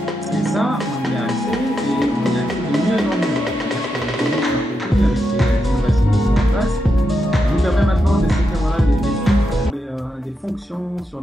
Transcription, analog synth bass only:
0.21 D#2
0.80 F#1
1.91 C#2
2.15 F#2
2.74 C#2
4.92 G#1
5.64 F#1
5.78 D#1
6.02 G#2
6.26 G#1
6.61 D#1
6.85 D#1
7.58 C#2
7.72 A#1
7.96 D#2
8.20 D#1
8.55 F#1
8.79 F#1
9.52 E1
9.65 C#2

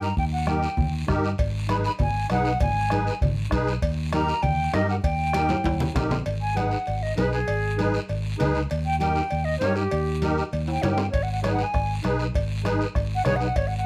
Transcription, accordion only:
0.47 D#4 G4 A#4
1.07 D#4 G4 A#4
1.69 D#4 G#4 B4
2.30 D#4 G#4 B4
2.91 D#4 G#4 B4
3.51 D#4 G#4 B4
4.13 D#4 G4 A#4
4.74 D#4 G4 A#4
5.34 D#4 G4 A#4
5.94 D#4 G4 A#4
6.56 D#4 G#4 B4
7.17 D#4 G#4 B4
7.78 D#4 G#4 B4
8.38 D#4 G#4 B4
9.00 D#4 G4 A#4
9.61 D#4 G4 A#4
10.22 D#4 G4 A#4
10.82 D#4 G4 A#4
11.43 D#4 G#4 B4
12.03 D#4 G#4 B4
12.64 D#4 G#4 B4
13.25 D#4 G#4 B4

